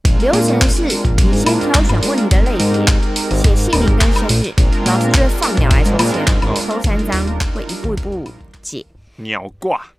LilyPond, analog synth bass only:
\new Staff \with { instrumentName = "Analog synth bass" } { \clef bass \time 4/4 \key bes \mixolydian \tempo 4 = 106 bes,,16 r16 bes,8. r8 bes,,8 aes,16 bes,16 aes,16 aes,16 aes,,16 r8 | aes,,16 r16 aes,8. r8 aes,,16 aes,8 ees,,16 aes,,16 r8 bes,,16 r16 | bes,,16 r16 bes,8. r8 bes,,8 aes,16 bes,16 aes,16 aes,16 aes,,16 r8 | ees,16 r16 ees,,8. r8 ees,16 ees,,8 bes,,16 ees,16 r8 ees,16 r16 | }